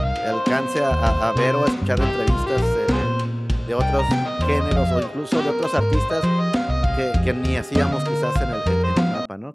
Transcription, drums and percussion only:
0.15 ride medium
0.46 snare loud
0.46 ride medium
0.76 ride medium
1.06 kick medium
1.06 ride medium
1.37 ride medium
1.67 snare loud
1.67 ride medium
1.97 kick medium
1.97 ride medium
2.27 kick loud
2.27 ride medium
2.58 ride medium
2.88 snare loud
2.88 ride medium
3.19 ride medium
3.50 kick medium
3.50 ride medium
3.80 ride medium
4.11 snare loud
4.11 ride medium
4.41 ride medium
4.71 kick loud
4.71 ride medium
5.02 ride soft
5.31 snare loud
5.31 ride medium
5.62 ride medium
5.93 kick medium
5.93 ride medium
6.23 ride medium
6.53 snare loud
6.53 ride medium
6.84 kick medium
6.84 ride medium
7.14 kick loud
7.14 ride medium
7.45 ride medium
7.75 snare loud
7.75 ride medium
8.05 ride medium
8.35 kick medium
8.35 ride medium
8.66 ride medium
8.96 snare loud
8.96 ride medium

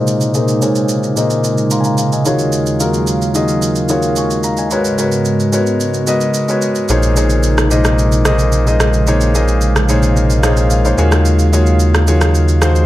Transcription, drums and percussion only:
0.07 shaker medium
0.21 shaker soft
0.34 shaker medium
0.48 shaker medium
0.62 shaker medium
0.75 shaker medium
0.89 shaker medium
1.03 shaker soft
1.17 shaker medium
1.30 shaker medium
1.44 shaker medium
1.58 shaker medium
1.71 shaker medium
1.84 shaker medium
1.98 shaker medium
2.12 shaker medium
2.25 shaker medium
2.39 shaker soft
2.52 shaker medium
2.66 shaker medium
2.80 shaker medium
2.94 shaker medium
3.07 shaker medium
3.22 shaker soft
3.35 shaker medium
3.48 shaker medium
3.62 shaker medium
3.76 shaker medium
3.89 shaker medium
4.02 shaker soft
4.16 shaker medium
4.30 shaker soft
4.44 shaker medium
4.57 shaker soft
4.71 shaker medium
4.85 shaker medium
4.98 shaker medium
5.12 shaker soft
5.25 shaker medium
5.40 shaker soft
5.53 shaker medium
5.66 shaker soft
5.80 shaker medium
5.94 shaker medium
6.07 shaker loud
6.21 shaker medium
6.34 shaker medium
6.49 shaker medium
6.62 shaker medium
6.75 shaker soft
6.89 shaker medium
7.03 shaker medium
7.16 shaker medium
7.30 shaker medium
7.43 shaker medium
7.58 cross-stick medium
7.58 shaker soft
7.71 shaker medium
7.84 cross-stick medium
7.84 shaker medium
7.99 shaker medium
8.12 shaker medium
8.25 cross-stick loud
8.25 shaker medium
8.39 shaker medium
8.52 shaker medium
8.67 shaker soft
8.80 cross-stick loud
8.80 shaker medium
8.93 shaker soft
9.07 shaker medium
9.21 shaker medium
9.35 shaker medium
9.48 shaker medium
9.61 shaker medium
9.76 cross-stick medium
9.76 shaker soft
9.89 shaker medium
10.03 shaker medium
10.17 shaker medium
10.30 shaker medium
10.43 cross-stick medium
10.43 shaker medium
10.57 shaker medium
10.70 shaker medium
10.85 shaker medium
10.98 shaker medium
11.12 cross-stick medium
11.12 shaker soft
11.25 shaker medium
11.39 shaker medium
11.53 shaker medium
11.66 shaker soft
11.80 shaker medium
11.94 cross-stick medium
11.94 shaker soft
12.07 shaker medium
12.21 cross-stick medium
12.21 shaker medium
12.35 shaker medium
12.48 shaker medium
12.62 cross-stick loud
12.62 shaker medium
12.75 shaker medium

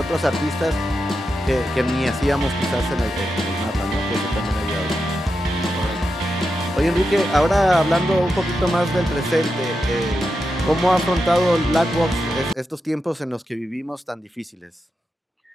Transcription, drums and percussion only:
0.15 open hi-hat soft
0.33 snare medium
0.33 open hi-hat medium
0.53 open hi-hat medium
0.71 kick loud
0.71 open hi-hat medium
0.90 kick medium
0.90 open hi-hat soft
1.09 snare loud
1.09 open hi-hat medium
1.28 kick medium
1.28 open hi-hat soft
1.47 kick loud
1.47 open hi-hat medium
1.66 open hi-hat soft
1.87 snare medium
2.05 snare medium
2.23 kick loud
2.23 open hi-hat medium
2.42 kick medium
2.42 open hi-hat soft
2.62 snare loud
2.62 open hi-hat medium
2.80 kick medium
2.80 open hi-hat medium
2.99 kick loud
2.99 open hi-hat medium
3.18 open hi-hat soft
3.37 snare loud
3.37 open hi-hat medium
3.57 open hi-hat medium
3.75 kick loud
3.75 open hi-hat medium
3.94 kick medium
3.94 open hi-hat soft
4.14 snare loud
4.14 open hi-hat medium
4.32 kick medium
4.32 open hi-hat soft
4.43 snare soft
4.51 kick loud
4.51 open hi-hat medium
4.71 open hi-hat soft
4.89 snare loud
4.89 open hi-hat medium
5.09 open hi-hat medium
5.27 kick loud
5.27 open hi-hat medium
5.45 kick medium
5.45 open hi-hat medium
5.63 snare loud
5.63 open hi-hat medium
5.83 kick medium
5.83 open hi-hat medium
5.94 snare soft
6.02 kick loud
6.02 open hi-hat medium
6.22 open hi-hat medium
6.41 snare loud
6.41 open hi-hat medium
6.60 open hi-hat medium
6.79 kick loud
6.79 open hi-hat medium
6.97 kick medium
6.97 open hi-hat medium
7.17 snare loud
7.17 open hi-hat medium
7.35 kick medium
7.35 open hi-hat medium
7.54 kick loud
7.54 open hi-hat medium
7.73 open hi-hat medium
7.94 snare medium
8.11 floor tom medium
8.30 kick loud
8.30 crash loud
8.49 ride medium
8.59 kick medium
8.67 snare medium
8.67 ride medium
8.87 ride medium
9.06 kick loud
9.06 ride medium
9.26 ride medium
9.43 snare medium
9.43 ride medium
9.64 ride medium
9.83 kick loud
9.83 ride medium
10.02 ride medium
10.12 kick medium
10.21 snare loud
10.21 ride medium
10.41 ride medium
10.59 kick loud
10.59 ride medium
10.78 ride medium
10.97 snare loud
10.97 ride medium
11.16 kick loud
11.16 ride medium
11.35 ride loud
11.55 ride medium
11.65 kick medium
11.73 snare loud
11.73 ride medium
11.93 ride medium
12.12 kick loud
12.12 ride medium
12.31 ride medium
12.49 ride medium

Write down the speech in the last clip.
otros artistas que, ni hacíamos quizás en el, en, el mapa, ¿no? Que eso también ha ayudado. Correcto. Oye, Enrique, ahora hablando un poquito más del presente, eh, ¿cómo ha afrontado el Black Box estos tiempos en los que vivimos tan difíciles?